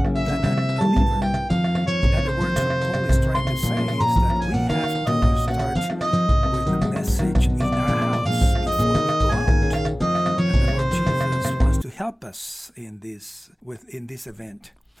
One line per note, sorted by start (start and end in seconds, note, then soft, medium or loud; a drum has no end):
0.00 0.24 C#3 medium
0.00 0.41 C#3 medium
0.00 0.39 F#3 medium
0.04 0.39 A#3 medium
0.04 0.40 E4 medium
0.04 pandeiro soft
0.04 tamborim medium
0.04 maracas soft
0.15 0.82 E5 loud
0.15 pandeiro medium
0.27 0.40 C#3 medium
0.27 pandeiro medium
0.27 maracas medium
0.43 0.77 C3 medium
0.43 0.94 C3 medium
0.43 0.79 G3 medium
0.43 0.79 A#3 medium
0.43 0.79 E4 medium
0.43 pandeiro medium
0.43 tamborim medium
0.43 maracas medium
0.43 surdo medium
0.58 pandeiro soft
0.58 tamborim medium
0.58 maracas soft
0.69 pandeiro medium
0.81 0.93 G3 medium
0.81 0.91 G3 medium
0.81 0.91 A#3 medium
0.81 0.91 E4 medium
0.81 1.21 A5 loud
0.81 pandeiro medium
0.81 tamborim medium
0.81 maracas medium
0.96 1.47 G2 medium
0.96 1.42 C3 medium
0.96 1.19 G3 medium
0.96 1.19 A#3 medium
0.96 1.19 E4 medium
0.96 pandeiro medium
0.96 tamborim medium
0.96 maracas medium
0.96 surdo loud
1.11 pandeiro soft
1.11 maracas soft
1.22 1.47 G3 medium
1.22 1.47 A#3 soft
1.22 1.47 E4 medium
1.22 1.47 G5 medium
1.22 pandeiro medium
1.22 tamborim medium
1.34 pandeiro medium
1.34 tamborim medium
1.34 maracas medium
1.49 2.00 F2 medium
1.49 1.72 D#3 medium
1.49 1.84 F3 medium
1.49 1.72 A3 medium
1.49 1.73 C4 medium
1.49 1.86 F5 medium
1.49 pandeiro medium
1.49 maracas medium
1.49 surdo medium
1.64 pandeiro soft
1.64 tamborim medium
1.64 maracas soft
1.75 2.12 D#3 medium
1.75 2.12 A3 medium
1.75 2.12 C4 medium
1.75 pandeiro medium
1.75 tamborim medium
1.87 2.00 F3 medium
1.87 2.29 C#5 medium
1.87 pandeiro medium
1.87 maracas medium
2.03 2.37 C3 medium
2.03 2.54 C3 medium
2.03 pandeiro medium
2.03 maracas medium
2.03 surdo loud
2.17 2.39 D#3 medium
2.17 2.39 A3 medium
2.17 2.39 C4 medium
2.17 pandeiro soft
2.17 tamborim medium
2.17 maracas soft
2.28 3.34 C5 loud
2.28 pandeiro medium
2.41 2.51 D#3 medium
2.41 2.53 F3 medium
2.41 2.51 A3 medium
2.41 2.51 C4 medium
2.41 pandeiro medium
2.41 maracas medium
2.56 3.07 F2 medium
2.56 2.90 C3 medium
2.56 2.91 D#3 soft
2.56 2.91 A3 soft
2.56 2.91 C4 medium
2.56 pandeiro medium
2.56 tamborim medium
2.56 maracas medium
2.56 surdo medium
2.70 pandeiro soft
2.70 tamborim medium
2.70 maracas soft
2.81 pandeiro medium
2.81 maracas medium
2.94 3.06 C3 medium
2.94 pandeiro medium
2.94 tamborim medium
2.94 maracas medium
3.09 3.54 C3 medium
3.09 3.60 C3 medium
3.09 3.25 D#3 medium
3.09 3.26 A3 medium
3.09 3.26 C4 medium
3.09 pandeiro medium
3.09 tamborim medium
3.09 maracas medium
3.09 surdo loud
3.24 pandeiro soft
3.24 maracas soft
3.34 3.60 D#3 medium
3.34 3.60 A3 soft
3.34 3.61 C4 medium
3.34 3.98 C6 loud
3.34 pandeiro medium
3.34 tamborim medium
3.47 pandeiro medium
3.47 tamborim medium
3.47 maracas medium
3.63 3.97 A#2 medium
3.63 4.14 A#2 medium
3.63 3.72 F3 medium
3.63 3.72 A#3 medium
3.63 3.73 C#4 medium
3.63 pandeiro medium
3.63 maracas medium
3.63 surdo medium
3.77 3.86 F3 medium
3.77 3.86 A#3 medium
3.77 3.86 C#4 medium
3.77 pandeiro soft
3.77 tamborim medium
3.77 maracas soft
3.88 4.14 F3 medium
3.88 4.15 A#3 medium
3.88 4.15 C#4 medium
3.88 pandeiro medium
3.88 tamborim medium
4.00 4.13 A#2 loud
4.00 4.43 A#5 loud
4.00 pandeiro medium
4.00 maracas medium
4.16 4.67 F2 medium
4.16 4.50 F3 medium
4.16 pandeiro medium
4.16 maracas medium
4.16 surdo loud
4.30 4.65 F3 medium
4.30 4.66 A#3 medium
4.30 4.66 C#4 medium
4.30 pandeiro soft
4.30 tamborim medium
4.30 maracas soft
4.41 4.54 G#5 medium
4.41 pandeiro medium
4.41 maracas medium
4.53 4.66 A#2 medium
4.53 4.68 F#5 medium
4.53 pandeiro medium
4.53 maracas medium
4.69 5.03 D#3 medium
4.69 5.20 D#3 medium
4.69 4.94 A#3 medium
4.69 4.95 C#4 medium
4.69 4.95 F#4 medium
4.69 5.08 F5 loud
4.69 pandeiro medium
4.69 tamborim medium
4.69 maracas medium
4.69 surdo medium
4.84 pandeiro soft
4.84 tamborim medium
4.84 maracas soft
4.95 pandeiro medium
5.07 5.19 A#2 medium
5.07 5.17 A#3 medium
5.07 5.17 C#4 medium
5.07 5.17 F#4 medium
5.07 5.47 D#5 loud
5.07 pandeiro medium
5.07 tamborim medium
5.07 maracas medium
5.22 5.68 A#2 medium
5.22 5.73 A#2 medium
5.22 5.45 A#3 medium
5.22 5.45 C#4 medium
5.22 5.45 F#4 medium
5.22 pandeiro medium
5.22 tamborim medium
5.22 maracas medium
5.22 surdo loud
5.36 pandeiro soft
5.36 maracas soft
5.47 5.73 A#3 medium
5.47 5.73 C#4 medium
5.47 5.73 F#4 medium
5.47 5.73 F#5 medium
5.47 pandeiro medium
5.47 tamborim medium
5.59 pandeiro medium
5.59 tamborim medium
5.59 maracas medium
5.75 6.09 F3 medium
5.75 6.26 F3 medium
5.75 5.84 C4 medium
5.75 5.84 D#4 soft
5.75 5.84 A4 medium
5.75 5.88 F5 medium
5.75 pandeiro medium
5.75 maracas medium
5.75 surdo medium
5.90 5.98 C4 medium
5.90 5.99 D#4 medium
5.90 5.99 A4 medium
5.90 pandeiro soft
5.90 tamborim medium
5.90 maracas soft
6.01 6.37 C4 medium
6.01 6.38 D#4 medium
6.01 6.38 A4 medium
6.01 7.04 D#5 medium
6.01 pandeiro medium
6.01 tamborim medium
6.01 maracas medium
6.13 6.25 F3 medium
6.13 pandeiro medium
6.13 maracas medium
6.28 6.62 C3 medium
6.28 6.80 C3 medium
6.28 pandeiro medium
6.28 maracas medium
6.28 surdo loud
6.43 6.65 C4 medium
6.43 6.65 D#4 medium
6.43 6.65 A4 medium
6.43 pandeiro soft
6.43 tamborim medium
6.43 maracas soft
6.54 pandeiro medium
6.54 maracas medium
6.66 6.78 D#3 medium
6.66 7.17 F#3 medium
6.66 7.17 C4 medium
6.66 7.17 D#4 medium
6.66 pandeiro medium
6.66 maracas medium
6.82 7.33 G#2 medium
6.82 7.16 G#3 medium
6.82 pandeiro medium
6.82 tamborim medium
6.82 maracas medium
6.82 surdo medium
6.96 pandeiro soft
6.96 tamborim medium
6.96 maracas soft
7.08 pandeiro medium
7.08 maracas medium
7.08 surdo medium
7.19 7.31 D#3 medium
7.19 7.30 F#3 medium
7.19 7.30 C4 medium
7.19 7.31 D#4 medium
7.19 pandeiro medium
7.19 tamborim medium
7.19 maracas medium
7.35 7.80 B2 medium
7.35 7.86 D#3 medium
7.35 7.51 F#3 medium
7.35 7.51 C4 medium
7.35 7.51 D#4 medium
7.35 pandeiro medium
7.35 tamborim medium
7.35 maracas medium
7.35 surdo loud
7.49 pandeiro soft
7.49 maracas soft
7.60 7.78 F#3 medium
7.60 7.79 C4 medium
7.60 7.79 D#4 medium
7.60 8.23 D5 medium
7.60 pandeiro medium
7.60 tamborim medium
7.72 pandeiro medium
7.72 tamborim medium
7.72 maracas medium
7.88 8.22 A#2 medium
7.88 8.39 A#2 medium
7.88 8.13 F3 medium
7.88 8.14 G#3 medium
7.88 8.14 D4 medium
7.88 pandeiro medium
7.88 maracas medium
7.88 surdo medium
8.02 pandeiro soft
8.02 tamborim medium
8.02 maracas soft
8.13 pandeiro medium
8.13 tamborim medium
8.13 maracas medium
8.25 8.38 A#2 loud
8.25 8.49 F3 medium
8.25 8.50 G#3 medium
8.25 8.50 D4 medium
8.25 8.64 F5 loud
8.25 pandeiro medium
8.25 maracas medium
8.41 8.92 F2 medium
8.41 8.75 F3 medium
8.41 pandeiro medium
8.41 maracas medium
8.41 surdo loud
8.55 8.78 F3 medium
8.55 8.78 G#3 medium
8.55 8.78 D4 medium
8.55 pandeiro soft
8.55 tamborim medium
8.55 maracas soft
8.67 9.33 D#5 loud
8.67 pandeiro medium
8.67 maracas medium
8.78 8.91 A#2 medium
8.78 9.29 A#3 medium
8.78 9.29 C#4 medium
8.78 9.29 G#4 medium
8.78 pandeiro medium
8.78 maracas medium
8.94 9.28 D#3 medium
8.94 9.45 D#3 medium
8.94 pandeiro medium
8.94 tamborim medium
8.94 maracas medium
8.94 surdo medium
9.09 pandeiro soft
9.09 tamborim medium
9.09 maracas soft
9.20 pandeiro medium
9.20 maracas medium
9.20 surdo medium
9.31 9.44 A#2 medium
9.31 9.55 A#3 medium
9.31 9.56 C#4 medium
9.31 9.56 G#4 medium
9.31 9.73 G#5 loud
9.31 pandeiro medium
9.31 tamborim medium
9.31 maracas medium
9.47 9.97 A#2 medium
9.47 9.92 D#3 medium
9.47 pandeiro medium
9.47 tamborim medium
9.47 maracas medium
9.47 surdo loud
9.61 9.97 A#3 medium
9.61 9.97 C#4 medium
9.61 9.97 G#4 medium
9.61 pandeiro soft
9.61 maracas soft
9.73 9.85 F5 medium
9.73 pandeiro medium
9.73 tamborim medium
9.85 pandeiro medium
9.85 tamborim medium
9.85 maracas medium
10.00 10.51 F2 medium
10.00 10.23 D#3 medium
10.00 10.34 F3 medium
10.00 10.23 A3 medium
10.00 10.23 C4 medium
10.00 10.40 D#5 loud
10.00 pandeiro medium
10.00 maracas medium
10.00 surdo medium
10.15 pandeiro soft
10.15 tamborim medium
10.15 maracas soft
10.26 10.62 D#3 medium
10.26 10.62 A3 medium
10.26 10.62 C4 medium
10.26 pandeiro medium
10.26 tamborim medium
10.38 10.50 F3 medium
10.38 10.80 C#5 medium
10.38 pandeiro medium
10.38 maracas medium
10.53 11.04 C3 medium
10.53 10.88 C3 medium
10.53 pandeiro medium
10.53 maracas medium
10.53 surdo loud
10.67 10.89 D#3 medium
10.67 10.90 A3 medium
10.67 10.90 C4 medium
10.67 pandeiro soft
10.67 tamborim medium
10.67 maracas soft
10.79 11.82 C5 medium
10.79 pandeiro medium
10.79 maracas medium
10.91 11.01 D#3 medium
10.91 11.03 F3 medium
10.91 11.01 A3 medium
10.91 11.01 C4 medium
10.91 pandeiro medium
10.91 maracas medium
11.06 11.57 F2 medium
11.06 11.41 C3 medium
11.06 11.32 D#3 medium
11.06 11.32 A3 medium
11.06 11.32 C4 medium
11.06 pandeiro medium
11.06 tamborim medium
11.06 maracas medium
11.06 surdo medium
11.21 pandeiro soft
11.21 tamborim medium
11.21 maracas soft
11.32 pandeiro medium
11.32 maracas medium
11.44 11.57 C3 medium
11.44 11.54 D#3 medium
11.44 11.55 A3 medium
11.44 11.55 C4 medium
11.44 pandeiro medium
11.44 tamborim medium
11.44 maracas medium
11.60 11.82 C3 medium
11.60 11.82 D#3 medium
11.60 11.82 A3 medium
11.60 11.82 C4 medium
11.60 pandeiro medium
11.60 tamborim medium
11.60 maracas medium
11.60 surdo loud
11.75 pandeiro soft
11.75 maracas soft